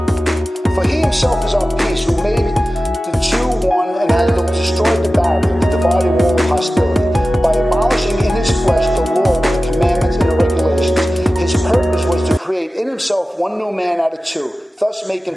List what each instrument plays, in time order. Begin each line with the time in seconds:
Already playing: harp F#4 D#5 A#5
0.08 808-style bass D#2, harp D#4, kick, open hi-hat
0.18 closed hi-hat
0.27 snare, clap, closed hi-hat
0.37 closed hi-hat
0.46 closed hi-hat
0.56 closed hi-hat
0.65 808-style bass D#2, harp A#5, kick, closed hi-hat
0.84 808-style bass D#2, kick, closed hi-hat
1.03 808-style bass E1, harp G#5, kick, closed hi-hat
1.13 closed hi-hat
1.22 808-style bass E1, harp E5, kick, closed hi-hat
1.32 closed hi-hat
1.42 harp F#4, closed hi-hat
1.61 harp E4, closed hi-hat
1.70 closed hi-hat
1.80 snare, clap, closed hi-hat
1.90 closed hi-hat
1.99 closed hi-hat
2.09 808-style bass E1, kick, closed hi-hat
2.18 harp G#5, closed hi-hat
2.37 808-style bass E1, kick, closed hi-hat
2.56 808-style bass E1, harp G#5, kick, closed hi-hat
2.66 closed hi-hat
2.75 harp E5, closed hi-hat
2.85 808-style bass B1, closed hi-hat
2.94 harp F#4, closed hi-hat
3.04 closed hi-hat
3.14 808-style bass E1, harp E4, kick, open hi-hat
3.23 closed hi-hat
3.33 snare, clap, closed hi-hat
3.43 closed hi-hat
3.52 closed hi-hat
3.62 closed hi-hat
3.71 harp G#5
4.09 808-style bass D#2, ambient pad D#3 F#3 A#3 F#4, soft synth lead A#4, harp A#5, kick, closed hi-hat
4.19 closed hi-hat
4.28 808-style bass D#2, harp D#5, kick, closed hi-hat
4.38 closed hi-hat
4.47 harp F#4, soft synth lead C#5, closed hi-hat
4.67 harp D#4, closed hi-hat
4.76 closed hi-hat
4.86 snare, clap, closed hi-hat
4.96 closed hi-hat
5.05 closed hi-hat
5.14 808-style bass D#2, kick, closed hi-hat
5.24 harp A#5, closed hi-hat
5.43 808-style bass D#2, kick, closed hi-hat
5.62 808-style bass D#2, soft synth lead D#5, harp A#5, kick, closed hi-hat
5.72 closed hi-hat
5.81 harp D#5, closed hi-hat
5.91 closed hi-hat
6.00 harp F#4, soft synth lead D#5, closed hi-hat
6.19 808-style bass D#2, harp D#4, kick, open hi-hat
6.29 closed hi-hat
6.39 snare, clap, closed hi-hat
6.49 closed hi-hat
6.58 closed hi-hat
6.68 closed hi-hat
6.77 808-style bass D#2, soft synth lead C#5, harp A#5, kick, closed hi-hat
6.96 808-style bass D#2, soft synth lead D#5, kick, closed hi-hat
7.15 808-style bass E1, ambient pad E3 G#3 B3, soft synth lead B4, harp G#5, kick, closed hi-hat
7.25 closed hi-hat
7.34 808-style bass E1, harp F#5, kick, closed hi-hat
7.44 closed hi-hat
7.53 harp F#4, soft synth lead D#5, closed hi-hat
7.72 harp E4, closed hi-hat
7.82 closed hi-hat
7.91 snare, clap, closed hi-hat
8.01 closed hi-hat
8.10 closed hi-hat
8.20 808-style bass E1, kick, closed hi-hat
8.29 harp G#5, closed hi-hat
8.48 808-style bass E1, kick, closed hi-hat
8.67 808-style bass E1, soft synth lead E5, harp G#5, kick, closed hi-hat
8.78 closed hi-hat
8.87 harp E5, closed hi-hat
8.96 808-style bass B1, closed hi-hat
9.06 harp F#4, soft synth lead E5, closed hi-hat
9.16 closed hi-hat
9.25 808-style bass E1, harp E4, kick, open hi-hat
9.35 closed hi-hat
9.44 soft synth lead C#5, snare, clap, closed hi-hat
9.54 closed hi-hat
9.63 soft synth lead B4, closed hi-hat
9.73 closed hi-hat
9.82 808-style bass E1, harp G#5, kick, closed hi-hat
9.89 closed hi-hat
9.95 closed hi-hat
10.01 808-style bass E1, kick, closed hi-hat
10.21 808-style bass D#2, ambient pad D#3 F#3 A#3, soft synth lead A#4, harp A#5, kick, closed hi-hat
10.31 closed hi-hat
10.39 808-style bass D#2, harp D#5, kick, closed hi-hat
10.50 closed hi-hat
10.58 harp F#4, soft synth lead C#5, closed hi-hat
10.78 harp D#4, closed hi-hat
10.88 closed hi-hat
10.97 snare, clap, closed hi-hat
11.07 closed hi-hat
11.16 closed hi-hat
11.26 808-style bass D#2, kick, closed hi-hat
11.35 harp A#5, closed hi-hat
11.54 808-style bass D#2, kick, closed hi-hat
11.73 808-style bass D#2, soft synth lead D#5, harp A#5, kick, closed hi-hat
11.83 closed hi-hat
11.93 harp D#5, closed hi-hat
12.03 closed hi-hat
12.11 harp F#4, soft synth lead D#5, closed hi-hat
12.31 808-style bass D#2, harp D#4, kick, open hi-hat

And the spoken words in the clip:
For he himself is our peace, who made the two one and has destroyed the barrier, the dividing wall of hostility, by abolishing in his flesh the law with the commandments and the regulations. His purpose was to create in himself one new man out of two, thus making